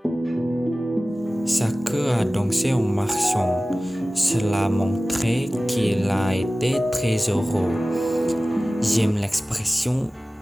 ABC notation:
X:1
M:6/8
L:1/16
Q:3/8=66
K:E
V:1 name="Felt piano"
z12 | z8 g f d2 | z12 | z8 d4 |
z12 |]
V:2 name="Felt piano" clef=bass
E,,2 B,,2 E,2 G,6 | B,,2 F,2 E2 F6 | F,,2 C,2 E,2 ^A,6 | B,,2 F,2 D2 F6 |
E,,2 E,2 B,2 E,2 G,2 E,2 |]
V:3 name="Pipe organ" clef=bass
z12 | z12 | z12 | z12 |
[E,,B,,G,]12 |]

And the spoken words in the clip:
Sa queue a dansé en marchant. Cela montrait qu'il a été très heureux. J'aime l'expression